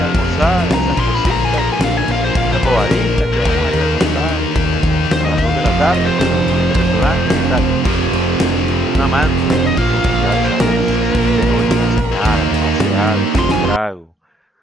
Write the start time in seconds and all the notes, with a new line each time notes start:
Already playing: F2 C3 F3 F5
0.14 F1, kick, crash
0.42 F1, kick, crash
0.57 snare
0.70 C2, snare, crash
0.74 A#5
0.97 A#1 A#2 F3 A#3 C6, kick, crash
1.15 B5
1.25 A#1, kick, crash
1.31 A#5
1.45 G#5
1.53 crash
1.58 A#5
1.73 G#5
1.79 A#1, snare, crash
1.84 F5
1.97 G#5
2.08 A#1 F5, crash
2.24 C5
2.35 A#1 F5, kick, crash
2.52 C5
2.63 A#1 B4, kick, crash
2.77 A#4, snare
2.91 A#1 A#4, snare, crash
3.18 kick, crash
3.44 D#2 D#3 A#3 D#4, kick, crash
3.73 D#2, crash
4.00 D#2, snare, crash
4.28 crash
4.55 D#2, kick, crash
4.83 D#2, kick, crash
5.11 D#2 C5, snare, crash
5.25 D#5
5.38 F5, kick, crash
5.64 F1 F2 C3, kick, crash
5.68 F3
5.93 D#5, crash
6.05 C5
6.19 F1 C5, snare, crash
6.46 F1, crash
6.74 F1, kick, crash
7.02 F1, kick, crash
7.30 F1, snare, crash
7.58 kick, crash
7.84 F1 F2 C3 F3, kick, crash
8.12 F1, crash
8.39 F1, snare, crash
8.68 crash
8.95 F1, kick, crash
9.23 F1, kick, crash
9.37 snare
9.49 F1, snare, crash
9.53 C5
9.66 D#5
9.74 A#1 A#2 F3 A#3 F5, kick, crash
9.79 A#2
10.04 A#1, kick, crash
10.32 F5, crash
10.45 C5
10.60 A#1 A#4, snare, crash
10.87 A#1, crash
11.15 A#1, kick, crash
11.42 A#1, kick, crash
11.58 snare
11.69 A#1, snare, crash
11.98 kick, crash
12.23 D#2 D#3 A#3 D#4, kick, crash
12.51 D#2, crash
12.79 G2, snare, crash
13.07 crash
13.34 F1 F2 C3, kick, snare
13.38 F3 C6
13.49 G#5, snare
13.63 F1 C6